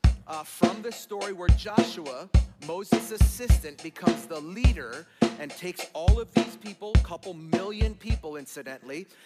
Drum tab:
HH |x-x-x-x-x-x-x-x-|x-x-x-x-x-x-x-x-|x-x-x-x-x-x-x-x-|x-x-x-x-x-x-----|
SD |----o-------o---|----o-------o---|----o-------o---|----o-------oooo|
BD |o---------o-----|o-----o-o-------|o---------o-----|o-----o-o-------|